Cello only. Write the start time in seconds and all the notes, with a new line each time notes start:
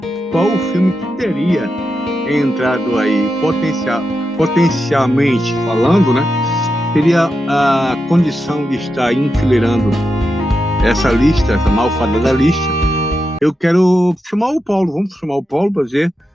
0.33 C4
1.01 A#3
1.21 G#3
1.51 A#3
2.36 C4
4.40 D#4
4.69 C#4
5.27 F4
5.85 D#4
7.01 C#4
7.60 C#4
9.07 C#4
9.36 C4
9.95 F4
10.40 D#4
10.97 G4
11.10 F4
11.39 D#4
12.13 F4
12.27 G4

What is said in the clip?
qual o filme que teria entrado aí potencial, potencialmente falando, né? Teria a condição de estar enfileirando essa lista, essa malfadada lista. Eu quero chamar o Paulo, vamos chamar o Paulo para dizer,